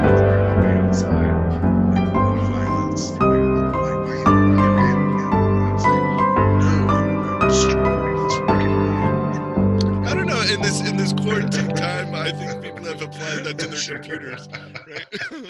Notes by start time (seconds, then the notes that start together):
0.03 G1 G2 B3 G4 B4
0.56 F#1 F#2
1.10 E1 E2
1.63 F#1 F#2
1.96 G4 G5
2.14 G1 G2 C5 C6
2.67 D#3 G3 C4 C5 C6
3.20 C2 C3 D#5 D#6
3.73 D#3 G3 C4 C5 C6
4.26 G1 G2 D5 D6
4.58 C5 C6
4.78 D3 F#3 C4 B4 B5
5.32 G1 G2 A4 A5
5.84 D3 F#3 C4 B4 B5
6.18 C5 C6
6.36 G1 G2
6.89 D#3 G3 C4 D5 D6
7.41 C2 C3 D#5 D#6
7.85 B4 B5
7.96 D#3 G3 C4
8.30 C5 C6
8.48 G1 G2 A4 A5
9.01 D3 F#3 A3 C5 C6
9.56 G1 G2
10.09 D3 F#3 A3
10.60 G2 D3 G5
11.66 B4 D5 G5